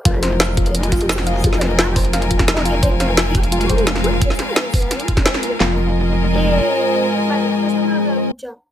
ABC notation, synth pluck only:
X:1
M:4/4
L:1/8
Q:1/4=173
K:Fm
V:1 name="Synth pluck"
F c f F z F c f | F z F c f F z F | c f F z F c f F | z8 |
F z6 z | z8 |]